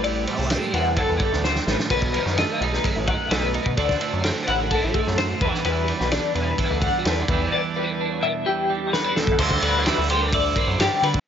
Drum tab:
CC |----------------|x---------------|----------------|----------------|
RD |x-x-x-x-x-x-----|x-x-x-x-x-x-x-x-|x-x-x-x-x-x-x-x-|x-x-x-x-x-x-x-x-|
SD |----o------ooooo|---oo--o----o---|-o--o------oo--o|---oo-------o---|
BD |--------o-o-----|oo------o-o----o|oo------o-o---o-|--------o-o---o-|

CC |----------------|x---------------|
RD |----------------|--x-x-x-x-x-x-x-|
SD |------------o-o-|----o-------o---|
BD |---------------o|oo------o-o----o|